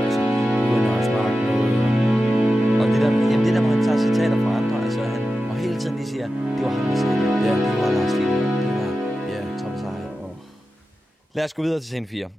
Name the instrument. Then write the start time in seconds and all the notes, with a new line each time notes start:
string section
Already playing: B2 A3 C#4 E4 F#4 B4
5.85 C#3
6.00 G#3
6.13 D#4
6.24 E4
6.38 F#4
6.53 B4